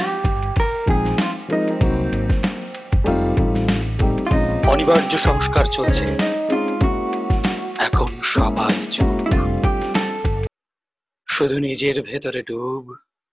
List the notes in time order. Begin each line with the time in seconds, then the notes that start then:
Already playing: F3 G#3 C4 D#4 G4
0.24 G1, kick, ride
0.42 ride
0.56 A#4, kick, ride
0.86 A#1 F3 G#3 C4 D#4 G5, kick, ride
0.90 G#4
1.05 snare, ride
1.18 F4, snare, hi-hat pedal, ride
1.48 F3 G#3 C4 D#4 A#4, ride
1.52 D#4
1.67 C4, ride
1.79 C2 F#3 A#3 C4 D#4 F#4, kick, ride
2.12 G#1, ride
2.30 kick, snare, ride
2.43 snare, hi-hat pedal, ride
2.74 ride
2.92 F#1, kick, ride
3.04 F1 G3 A3 C4 D#4 F4, ride
3.36 A1 G3 A3 C4 D#4 F4, kick, ride
3.55 snare, ride
3.69 snare, hi-hat pedal, ride
3.99 G3 A3 C4 D#4 G4, kick, ride
4.18 ride
4.27 G#3 C4 F4
4.31 A#1 C#4 D#4 F4, kick, ride
4.63 G4, kick, ride
4.81 snare, ride
4.94 snare, hi-hat pedal, ride
5.25 C2 G#4, kick, ride
5.43 ride
5.57 kick, ride
5.83 G#3 D#4 C5
5.88 C#2 C#4 D#4 G#4, kick, ride
6.06 snare, ride
6.19 D#4, snare, hi-hat pedal, ride
6.48 G#3 C4 C#4 D#4 F4 G#4, ride
6.68 ride
6.79 G#3 A#3 C#4 E4 F#4, kick, ride
6.83 F#4
7.13 ride
7.30 kick, snare, ride
7.44 snare, hi-hat pedal, ride
7.76 ride
7.93 kick, ride
8.07 ride
8.35 G#3 A#3 C#4 E4 G#4, kick, ride
8.56 snare, ride
8.69 snare, hi-hat pedal, ride
8.98 G#3 A#3 C#4 E4 F#4, kick, ride
9.19 ride
9.26 G3 A3 E4
9.31 F1 C4 D4 F4, kick, ride
9.63 G4, kick, ride
9.81 snare, ride
9.94 A4, snare, hi-hat pedal, ride
10.25 G1, kick, ride
10.43 ride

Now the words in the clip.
অনিবার্য সংস্কার চলছে। এখন সবাই চুপ। শুধু নিজের ভেতরে ডুব,